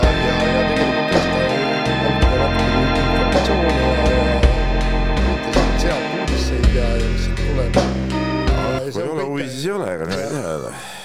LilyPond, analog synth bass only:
\new Staff \with { instrumentName = "Analog synth bass" } { \clef bass \time 12/8 \key f \phrygian \tempo 4. = 54 f,,4 c,16 r16 f,,8 r8 c,8 f,,4 f,,8 c,4. | f,,4 c,16 r16 f,,8 r8 c,8 f,,4 f,,8 c,4. | }